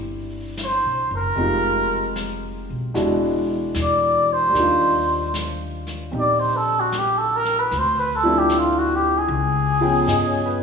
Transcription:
0.00 0.79 G1 medium
0.00 1.36 G3 soft
0.00 1.35 C4 soft
0.00 1.36 D4 soft
0.00 1.36 E4 soft
0.00 1.37 G4 medium
0.57 snare soft
0.57 hi-hat pedal medium
0.64 1.11 C5 medium
0.84 1.08 B1 medium
1.11 1.35 F#1 medium
1.16 2.14 A#4 medium
1.36 2.66 F1 medium
1.36 2.93 G#3 soft
1.36 2.95 C4 soft
1.36 2.96 D#4 soft
1.36 2.97 F4 soft
1.36 brush sweep soft
1.41 2.98 G4 medium
2.16 snare soft
2.16 hi-hat pedal medium
2.70 2.93 B1 medium
2.94 3.71 E1 medium
2.94 4.54 B2 medium
2.94 4.54 G#3 medium
2.94 4.53 D4 medium
2.94 4.55 E4 medium
2.94 4.55 F#4 medium
2.94 brush sweep soft
2.94 snare soft
3.75 4.51 E2 medium
3.75 snare soft
3.75 hi-hat pedal soft
3.82 4.34 D5 medium
4.33 5.36 C5 medium
4.49 7.68 G3 medium
4.49 7.70 A#3 soft
4.55 6.09 D#2 medium
4.55 7.71 D4 medium
4.55 6.12 D#4 soft
4.55 brush sweep soft
4.55 snare soft
4.60 7.74 F4 medium
5.34 snare soft
5.34 hi-hat pedal medium
5.87 snare soft
6.11 7.67 A#1 medium
6.11 7.70 C4 soft
6.11 7.71 D#4 soft
6.11 7.72 G4 soft
6.11 brush sweep soft
6.19 6.41 D5 medium
6.40 6.58 C5 medium
6.56 6.81 A4 medium
6.80 7.00 F#4 medium
6.92 snare soft
6.92 hi-hat pedal medium
6.99 7.19 G4 medium
7.18 7.38 A4 medium
7.36 7.61 A#4 medium
7.45 snare soft
7.59 7.79 B4 medium
7.71 9.25 D2 medium
7.71 brush sweep soft
7.71 snare soft
7.78 8.01 C5 medium
7.99 8.17 B4 medium
8.16 8.40 A4 medium
8.23 9.28 F3 medium
8.23 9.28 A3 medium
8.23 9.28 C4 soft
8.23 9.29 D4 soft
8.23 9.29 E4 medium
8.38 8.60 G4 medium
8.50 snare soft
8.50 hi-hat pedal medium
8.59 8.80 F4 medium
8.78 8.97 F#4 medium
8.96 9.19 G4 medium
9.18 10.63 G#4 medium
9.28 10.03 C#2 medium
9.28 brush sweep soft
9.81 10.63 F3 medium
9.81 10.63 B3 soft
9.81 10.63 C#4 soft
9.81 10.63 G#4 soft
9.81 10.63 G5 medium
10.07 10.63 G2 medium
10.07 10.45 D#5 soft
10.07 snare medium
10.07 hi-hat pedal medium
10.27 10.61 C#5 soft
10.46 10.63 B4 medium

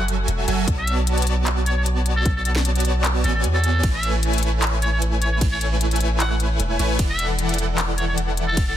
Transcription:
0.00 0.27 F#1 loud
0.00 0.46 F#3 medium
0.00 0.46 F#4 medium
0.00 0.46 A4 medium
0.00 0.46 E5 medium
0.00 0.46 G#5 medium
0.08 closed hi-hat medium
0.28 0.46 E1 loud
0.28 closed hi-hat medium
0.48 0.66 F#1 medium
0.48 0.65 F#3 loud
0.48 0.65 F#4 medium
0.48 0.65 A4 medium
0.48 0.65 E5 medium
0.48 0.65 G#5 loud
0.48 closed hi-hat medium
0.68 2.24 B1 loud
0.68 kick loud
0.68 closed hi-hat medium
0.78 0.94 E5 medium
0.87 closed hi-hat medium
1.07 closed hi-hat medium
1.18 closed hi-hat medium
1.22 closed hi-hat medium
1.27 2.23 B3 medium
1.27 2.23 F#4 medium
1.27 2.23 C#5 medium
1.27 2.23 D5 medium
1.27 2.23 A5 medium
1.27 closed hi-hat medium
1.47 clap loud
1.47 closed hi-hat medium
1.66 1.73 C#5 medium
1.66 closed hi-hat medium
1.77 1.83 C#5 medium
1.86 closed hi-hat medium
2.06 closed hi-hat medium
2.16 2.33 A4 loud
2.26 3.24 B1 loud
2.26 2.82 A5 loud
2.26 kick loud
2.26 closed hi-hat medium
2.36 2.42 A4 medium
2.45 2.52 A4 medium
2.45 closed hi-hat medium
2.56 snare medium
2.65 closed hi-hat medium
2.75 closed hi-hat soft
2.80 closed hi-hat medium
2.85 3.22 B3 medium
2.85 3.22 F#4 medium
2.85 3.22 C#5 medium
2.85 3.22 D5 medium
2.85 3.22 A5 medium
2.85 closed hi-hat medium
3.04 clap loud
3.04 closed hi-hat medium
3.24 3.46 A1 loud
3.24 3.81 B3 medium
3.24 3.81 F#4 medium
3.24 3.31 A4 medium
3.24 3.81 C#5 medium
3.24 3.81 D5 medium
3.24 3.81 G#5 loud
3.24 closed hi-hat medium
3.35 3.41 A4 medium
3.44 3.82 E2 medium
3.44 closed hi-hat medium
3.54 3.88 A4 medium
3.64 closed hi-hat medium
3.83 5.40 A1 loud
3.83 4.40 E4 medium
3.83 4.40 C#5 medium
3.83 4.40 G#5 loud
3.83 kick loud
3.83 closed hi-hat medium
3.83 ride medium
3.94 4.10 E5 medium
4.03 closed hi-hat medium
4.23 closed hi-hat medium
4.33 closed hi-hat soft
4.38 closed hi-hat medium
4.43 5.39 A3 medium
4.43 5.39 E4 medium
4.43 5.39 B4 medium
4.43 5.39 C#5 medium
4.43 5.39 G#5 medium
4.43 closed hi-hat medium
4.62 clap loud
4.62 closed hi-hat medium
4.62 ride soft
4.82 4.89 C#5 medium
4.82 closed hi-hat medium
4.93 4.98 C#5 medium
5.02 closed hi-hat medium
5.22 5.28 C#5 medium
5.22 closed hi-hat medium
5.32 5.38 C#5 medium
5.41 6.59 A1 loud
5.41 5.98 A3 medium
5.41 5.98 E4 medium
5.41 kick loud
5.41 closed hi-hat medium
5.41 ride soft
5.52 5.58 C#5 medium
5.61 5.68 C#5 medium
5.61 closed hi-hat medium
5.81 closed hi-hat medium
5.91 closed hi-hat soft
5.96 closed hi-hat medium
6.00 6.77 A3 medium
6.00 6.77 E4 medium
6.00 6.77 B4 medium
6.00 6.77 C#5 medium
6.00 6.77 G#5 medium
6.00 closed hi-hat medium
6.20 6.27 F#5 medium
6.20 clap loud
6.20 closed hi-hat medium
6.20 ride soft
6.31 6.37 F#5 medium
6.40 closed hi-hat medium
6.60 6.78 E1 loud
6.60 closed hi-hat medium
6.79 6.98 A1 medium
6.79 6.97 A3 loud
6.79 6.97 E4 medium
6.79 6.97 B4 medium
6.79 6.97 C#5 medium
6.79 6.97 G#5 loud
6.79 closed hi-hat medium
6.99 8.56 E1 loud
6.99 7.56 E3 medium
6.99 7.56 E4 medium
6.99 7.56 A4 medium
6.99 7.56 D5 medium
6.99 7.56 F#5 loud
6.99 kick loud
6.99 closed hi-hat medium
6.99 ride medium
7.10 7.26 E5 medium
7.19 closed hi-hat medium
7.39 closed hi-hat medium
7.49 closed hi-hat soft
7.54 closed hi-hat medium
7.58 8.55 E3 medium
7.58 8.55 E4 medium
7.58 8.55 A4 medium
7.58 8.55 D5 medium
7.58 8.55 F#5 medium
7.58 closed hi-hat medium
7.78 clap loud
7.78 closed hi-hat medium
7.78 ride soft
7.98 8.05 C#5 medium
7.98 closed hi-hat medium
8.08 8.14 C#5 medium
8.18 closed hi-hat medium
8.37 closed hi-hat medium
8.48 8.64 A4 medium
8.57 8.76 E1 loud
8.57 kick loud
8.57 closed hi-hat medium
8.57 ride medium
8.68 8.73 A4 medium

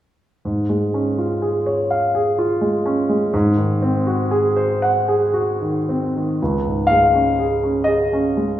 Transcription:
0.45 3.30 G#2 soft
0.69 1.08 G#3 soft
0.94 1.32 C#4 soft
1.18 1.57 F4 soft
1.42 1.81 G#4 soft
1.66 2.04 C#5 soft
1.91 2.28 F5 soft
2.15 2.52 G#4 soft
2.39 2.76 F4 soft
2.61 3.00 G#3 soft
2.86 3.24 C#4 soft
3.09 3.34 G#3 soft
3.34 6.36 G#2 medium
3.57 3.97 D#3 soft
3.82 4.22 C4 soft
4.07 4.46 F#4 soft
4.31 4.71 G#4 medium
4.57 4.97 C5 soft
4.82 5.23 F#5 medium
5.08 5.50 G#4 medium
5.34 5.76 F#4 soft
5.61 6.04 D#3 soft
5.89 6.30 C4 soft
6.16 6.41 D#3 soft
6.42 8.60 C#2 soft
6.66 7.05 G#2 soft
6.87 7.30 G#3 soft
6.87 7.87 F5 medium
7.14 7.54 C#4 soft
7.39 7.78 G#4 soft
7.63 8.03 C#4 soft
7.84 8.27 G#4 soft
7.84 8.60 D#5 medium
8.13 8.53 C#4 soft
8.37 8.60 G#3 soft

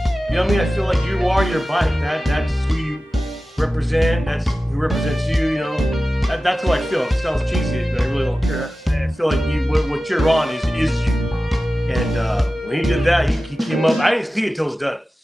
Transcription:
0.00 0.18 F5 loud
0.05 kick loud
0.05 hi-hat pedal medium
0.18 0.33 D#5 loud
0.29 0.49 A#1 medium
0.33 0.61 D5 loud
0.49 0.91 A1 medium
0.49 0.66 F3 medium
0.49 0.67 A3 medium
0.49 0.67 D4 loud
0.49 kick loud
0.49 closed hi-hat medium
0.63 0.92 C5 medium
0.92 1.35 A#1 medium
0.92 1.23 A#4 medium
0.92 kick loud
0.92 cross-stick loud
1.21 1.52 D5 medium
1.37 1.54 F3 medium
1.37 1.55 A3 medium
1.37 1.55 D4 medium
1.37 kick medium
1.37 cross-stick medium
1.37 open hi-hat medium
1.50 1.78 A#4 medium
1.79 2.04 D#2 loud
1.79 2.11 A#4 medium
1.79 kick loud
1.79 hi-hat pedal medium
2.09 2.95 G4 medium
2.26 2.48 D2 medium
2.26 2.43 A#3 medium
2.26 2.43 D4 medium
2.26 2.43 G4 medium
2.26 kick loud
2.26 closed hi-hat medium
2.50 2.69 C2 medium
2.70 kick loud
2.70 cross-stick loud
3.14 3.31 A#3 medium
3.14 3.31 D4 medium
3.14 3.32 G4 medium
3.14 kick medium
3.14 open hi-hat medium
3.37 muted clean electric guitar stroke soft
3.58 4.22 A#1 loud
3.58 kick loud
3.58 hi-hat pedal medium
4.02 4.19 F3 medium
4.02 4.19 A3 medium
4.02 4.20 D4 medium
4.02 kick loud
4.02 closed hi-hat medium
4.26 4.46 A1 medium
4.46 4.88 A#1 medium
4.46 kick loud
4.46 cross-stick loud
4.90 5.32 A#1 medium
4.90 5.07 F3 medium
4.90 5.08 A3 medium
4.90 5.08 D4 medium
4.90 5.66 D5 loud
4.90 kick medium
4.90 open hi-hat medium
5.34 kick loud
5.34 hi-hat pedal medium
5.64 5.93 C5 loud
5.79 6.21 C2 loud
5.79 5.95 A#3 medium
5.79 5.96 D4 medium
5.79 5.96 G4 loud
5.79 kick loud
5.79 closed hi-hat medium
5.93 6.24 A#4 medium
6.22 6.32 G4 medium
6.22 kick loud
6.22 cross-stick loud
6.53 6.81 C5 medium
6.66 6.83 A#3 medium
6.66 6.84 D4 loud
6.66 6.84 G4 loud
6.66 kick medium
6.66 open hi-hat medium
6.82 7.11 A#4 medium
6.90 muted clean electric guitar stroke medium
7.11 7.40 C5 loud
7.11 kick loud
7.11 hi-hat pedal medium
7.35 7.54 A#1 medium
7.41 8.25 C5 medium
7.54 7.97 A1 medium
7.54 7.71 F3 medium
7.54 7.72 A3 loud
7.54 7.72 D4 loud
7.54 kick loud
7.54 closed hi-hat medium
7.99 8.41 A#1 medium
7.99 kick loud
7.99 cross-stick loud
8.43 8.60 F3 medium
8.43 8.60 A3 medium
8.43 8.61 D4 loud
8.43 kick medium
8.43 open hi-hat medium
8.87 9.09 D#2 loud
8.87 kick loud
8.87 hi-hat pedal medium
9.31 9.53 D2 medium
9.31 9.48 A#3 medium
9.31 9.48 D4 medium
9.31 9.49 G4 medium
9.31 10.22 A#4 loud
9.31 kick loud
9.31 closed hi-hat medium
9.55 9.75 C2 medium
9.75 kick loud
9.75 cross-stick loud
10.19 10.36 A#3 loud
10.19 10.36 D4 medium
10.19 10.37 G4 loud
10.19 10.89 D5 loud
10.19 kick loud
10.19 open hi-hat medium
10.42 muted clean electric guitar stroke medium
10.63 11.27 A#1 loud
10.63 kick loud
10.63 hi-hat pedal medium
10.88 13.04 A#4 medium
11.07 11.24 F3 loud
11.07 11.25 A3 medium
11.07 11.25 D4 loud
11.07 kick loud
11.07 closed hi-hat medium
11.31 11.51 A1 medium
11.51 11.93 A#1 loud
11.51 kick loud
11.51 cross-stick loud
11.95 12.37 A#1 loud
11.95 12.13 F3 medium
11.95 12.13 A3 medium
11.95 12.13 D4 medium
11.95 kick loud
11.95 cross-stick medium
11.95 open hi-hat medium
12.39 kick loud
12.39 hi-hat pedal medium
12.84 13.26 C2 loud
12.84 13.01 A#3 medium
12.84 13.01 D4 medium
12.84 13.01 G4 medium
12.84 kick loud
12.84 closed hi-hat medium
13.28 kick loud
13.28 snare medium
13.59 snare medium
13.72 13.89 A#3 medium
13.72 13.89 D4 medium
13.72 13.90 G4 loud
13.72 13.94 C5 loud
13.88 snare loud
13.95 14.11 D5 loud
13.95 muted clean electric guitar stroke medium

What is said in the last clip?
you know what I mean? I feel like you are your bike. That that's who you represent, that's who represents you, you know. That, that's how I feel. If it sounds cheesy, but I really don't care. I feel like you what, what you're on is is you. And uh, when he did that, he, he came up. I didn't see it till it's done.